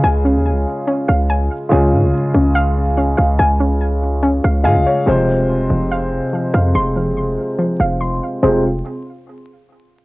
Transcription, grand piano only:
\new Staff \with { instrumentName = "Grand piano" } { \time 4/4 \key f \minor \tempo 4 = 143 << { r1 | r1 | r2. f''8 des''8 | r1 |
r1 | r1 | } \\ { <des aes f' aes'>1 | <des aes f' aes'>1~ | <des aes f' aes'>2. <des aes f' aes'>4 | <c aes f' c''>1~ |
<c aes f' c''>1 | <c aes f' c''>8 r2. r8 | } >> }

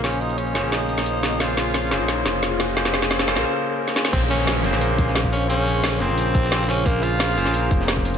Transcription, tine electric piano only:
\new Staff \with { instrumentName = "Tine electric piano" } { \time 4/4 \key bes \minor \tempo 4 = 176 <bes des' aes' c''>4. <bes des' aes' c''>2~ <bes des' aes' c''>8 | <bes des' aes' c''>4. <bes des' aes' c''>2~ <bes des' aes' c''>8 | <bes des' aes' c''>4. <bes des' aes' c''>8 r2 | <bes des' aes' c''>4. <bes des' aes' c''>2~ <bes des' aes' c''>8 |
<bes des' aes' c''>4. <des bes aes' c''>2~ <des bes aes' c''>8 | <bes des' aes' c''>4. <bes des' aes' c''>2~ <bes des' aes' c''>8 | }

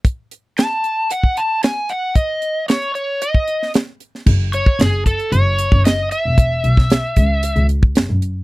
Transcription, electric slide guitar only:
\new Staff \with { instrumentName = "Electric slide guitar" } { \time 4/4 \key fis \dorian \tempo 4 = 114 r4 a''4 fis''8 a''8 gis''8 fis''8 | dis''4 cis''8 cis''8 dis''4 r4 | r8 cis''8 gis'8 a'8 cis''4 dis''8 e''8~ | e''2~ e''8 r4. | }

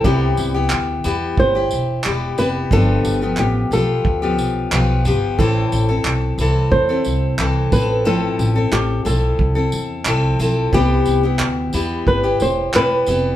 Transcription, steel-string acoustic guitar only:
\new Staff \with { instrumentName = "Steel-string acoustic guitar" } { \time 4/4 \key c \major \tempo 4 = 90 <c g b e' g'>8. <b e' g'>8. <g b e' g'>8. <e' g'>8. <g b e' g'>8 <g b e' g'>8 | <g, d f b f' g'>8. <f b f' g'>8. <f b f' g'>8. <f b f' g'>8. <f b f' g'>8 <f b f' g'>8 | <a, e c' e' a'>8. <c' e' a'>8. <e c' e' a'>8. <c' e' a'>8. <e c' e' a'>8 <f c' e' a'>8 | <a, f c' e' a'>8. <c' e' a'>8. <f c' e' a'>8. <c' e' a'>8. <f c' e' a'>8 <f c' e' a'>8 |
<c g b e' g'>8. <b e' g'>8. <g b e' g'>8. <e' g'>8. <g b e' g'>8 <g b e' g'>8 | }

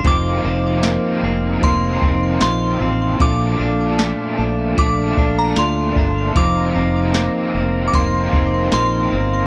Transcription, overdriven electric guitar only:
\new Staff \with { instrumentName = "Overdriven electric guitar" } { \clef bass \time 4/4 \key f \mixolydian \tempo 4 = 76 <f, c ees bes c'>4 <c ees bes c'>4 <f, c ees bes c'>2 | <bes, f a d'>2 <bes, f a d'>2 | <f, c ees bes c'>4 <c ees bes c'>4 <f, c ees bes c'>2 | }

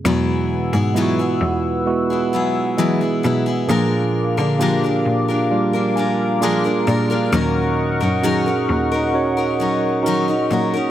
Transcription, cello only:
\new Staff \with { instrumentName = "Cello" } { \clef bass \time 4/4 \key e \lydian \tempo 4 = 66 e,8. gis,8. e,2 b,8 | ais,8. d8. ais,2 ais,8 | dis,8. fis,8. dis,2 ais,8 | }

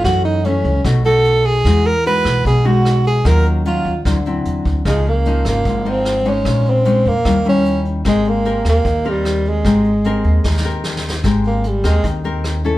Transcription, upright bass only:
\new Staff \with { instrumentName = "Upright bass" } { \clef bass \time 4/4 \key aes \major \tempo 4 = 150 ges,4. des,8 b,,2 | e,4. b,,8 b,,2 | ees,4. ees,8 d,4 e,8 d,8 | des,4. aes,,8 aes,,2 |
bes,,4. f,8 ees,2 | aes,,4. ees,8 ees,2 | aes,,4. ees,8 ees,2 | aes,,4. ees,8 ees,2 | }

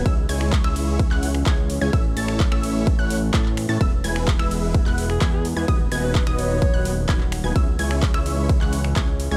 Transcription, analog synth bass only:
\new Staff \with { instrumentName = "Analog synth bass" } { \clef bass \time 4/4 \key cis \minor \tempo 4 = 128 cis,8 cis,8. cis,4 cis,8. cis,8. cis,16 | a,,8 a,,8. a,,4 a,,8. a,8. a,16 | e,,8 e,,8. e,,4 e,,8. e,8. e,16 | dis,,8 dis,,8. dis,,4 dis,,8. dis,,8. dis,,16 |
cis,8 cis,8. cis,4 cis,8. cis,8. cis,16 | }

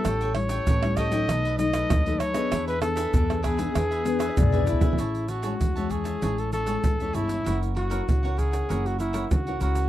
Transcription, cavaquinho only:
\new Staff \with { instrumentName = "Cavaquinho" } { \time 4/4 \key a \major \tempo 4 = 97 <g' a' cis'' g''>16 <a' cis'' g''>16 r16 <a' cis'' g''>16 <g' a' cis'' g''>8 <g' a' cis'' g''>16 <a' cis'' g''>16 <dis' a' b' dis''>16 <a' b' dis''>16 r16 <a' b' dis''>8 <a' b' dis''>16 <dis' a' b' dis''>16 <a' b' dis''>16 | <d' gis' b' e''>16 <gis' b' e''>16 r16 <gis' b' e''>16 <d' gis' b' e''>8 <d' gis' b' e''>16 <gis' b' e''>16 <d' gis' b' e''>16 <gis' b' e''>16 r16 <gis' b' e''>8 <gis' b' e''>16 <d' gis' b' e''>16 <gis' b' e''>16 | <gis' cis'' e'' a''>8 <gis' cis'' e'' a''>16 <gis' cis'' e'' a''>16 r16 <cis'' e'' a''>16 <gis' cis'' e'' a''>16 <cis'' e'' a''>16 <gis' cis'' e'' a''>8 <gis' cis'' e'' a''>16 <gis' cis'' e'' a''>16 r16 <cis'' e'' a''>16 <gis' cis'' e'' a''>16 <cis'' e'' a''>16 | <e' ais' cis'' fis''>8 <e' ais' cis'' fis''>16 <e' ais' cis'' fis''>16 r16 <ais' cis'' fis''>16 <e' ais' cis'' fis''>16 <ais' cis'' fis''>16 <e' ais' cis'' fis''>8 <e' ais' cis'' fis''>16 <e' ais' cis'' fis''>16 r16 <ais' cis'' fis''>16 <e' ais' cis'' fis''>16 <ais' cis'' fis''>16 | }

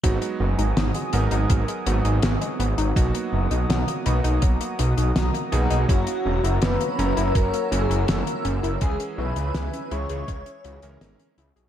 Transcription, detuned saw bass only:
\new Staff \with { instrumentName = "Detuned saw bass" } { \clef bass \time 4/4 \key gis \minor \tempo 4 = 82 gis,,16 r16 fis,,16 gis,,16 gis,,16 r16 gis,,16 gis,,16 gis,,16 r16 gis,,16 gis,,16 gis,,16 r16 gis,,16 gis,,16 | b,,16 r16 fis,,16 b,,16 b,,16 r16 b,,16 b,,16 b,,16 r16 b,,16 b,,16 b,,16 r16 b,,16 b,,16 | fis,,16 r16 e,,16 fis,,16 fis,,16 r16 fis,,16 fis,,16 fis,,16 r16 fis,,16 fis,,16 fis,,16 r16 fis,,16 fis,,16 | cis,16 r16 b,,16 cis,16 cis,16 r16 cis,16 cis,16 cis,16 r16 cis,16 cis,16 gis,,16 r16 cis,16 b,,16 | }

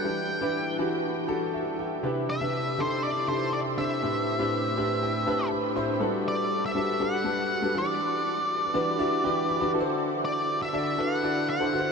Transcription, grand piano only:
\new Staff \with { instrumentName = "Grand piano" } { \time 4/4 \key e \minor \tempo 4 = 121 << { r2. e''8 <e'' g''>8~ | <e'' g''>8 r2. r8 | r4. e''8 g''8 a''8 b''8 c'''8 | r1 |
r4. d''8 e''8 g''8 b''8 a''8 | r1 | } \\ { <e d' e' g' b'>8. <e d' e' g' b'>8. <e d' fis' g' b'>4 <e d' fis' g' a'>4 r8 | <c d' e' g' b'>8. <c d' e' g' b'>8. <c d' dis' e' g' a'>4 <c d' e' g' a'>4 <c d' e' g' c''>8 | <a, c' d' e' g' b'>8. <a, c' d' e' g' b'>8. <a, c' d' e' g' b'>4 <a, c' d' e' g' b'>4 <a, c' d' e' g' c''>8 | <g d' fis' a' b'>4~ <g d' fis' a' b'>16 r16 <g d' fis' a' b'>8 <g d' fis' a' b'>8 <g d' fis' a' b'>8. <g d' fis' a' b'>16 <e d' fis' g' b'>8~ |
<e d' fis' g' b'>4~ <e d' fis' g' b'>16 r16 <e d' fis' g' b'>8 <e d' fis' g' d''>8 <e d' fis' g' b'>8. <e d' fis' g' b'>16 <d e' fis' a' b' c''>8~ | <d e' fis' a' b' c''>4~ <d e' fis' a' b' c''>16 r16 <d e' fis' a' d''>8 <d e' fis' a' b'>8 <d e' fis' a' d''>8. <d e' fis' a' c''>16 <d e' fis' a' b' c''>8 | } >> }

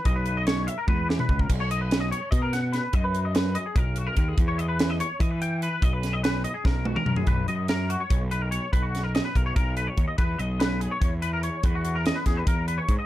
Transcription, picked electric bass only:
\new Staff \with { instrumentName = "Picked electric bass" } { \clef bass \time 7/8 \key b \major \tempo 4 = 145 b,,2 e,4 cis,8 | b,,2 b,4. | fis,2 b,,4 dis,8 | e,2 e4. |
b,,2 b,,4 fis,8 | b,,8 fis,4. b,,4. | b,,4. b,,8 b,,4 dis,16 r16 | e,8 b,,4. e,4. |
e,4. e,8 e,4 gis,16 r16 | }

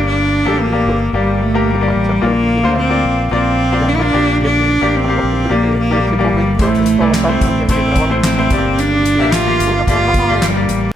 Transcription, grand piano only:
<<
  \new Staff \with { instrumentName = "Grand piano" } { \time 4/4 \key g \dorian \tempo 4 = 110 <bes g' d''>8 r16 <bes g' a'>8 <bes g' d''>8. <bes g' d''>8. <bes g' bes'>8 <bes g' d''>8. | <bes f' d''>8. <bes f' c''>8 <bes f' d''>8. <bes f' d''>8. <bes f' d''>8 <bes f' d''>16 <bes g' d''>8~ | <bes g' d''>8 r16 <bes g' d''>8 <bes g' f''>8. <bes g' d''>8. <bes g' d''>8 <bes g' d''>8. | <a e' c''>8. <a e' d''>8 <a e' c''>8. <a e' c''>8. <a e' c''>8 <a e' c''>16 <a bes g' d''>8~ |
<a bes g' d''>8 r16 <bes g' e''>8 <bes g' f''>8. <bes g' d''>8. <bes g' d''>8 <bes g' d''>8. | }
  \new Staff \with { instrumentName = "Grand piano" } { \clef bass \time 4/4 \key g \dorian g,4 r2. | bes,4. r2 bes,8~ | bes,4 r2. | a,4. r2 g,8~ |
g,4 r2. | }
>>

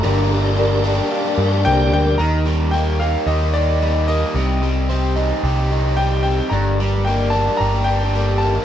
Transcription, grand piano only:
\new Staff \with { instrumentName = "Grand piano" } { \time 4/4 \key g \minor \tempo 4 = 111 bes''2. g''8 g''8 | bes''4 g''8 f''8 ees''8 d''4 ees''8~ | ees''2. g''8 g''8 | bes''4 g''8 a''8 bes''8 g''4 a''8 | }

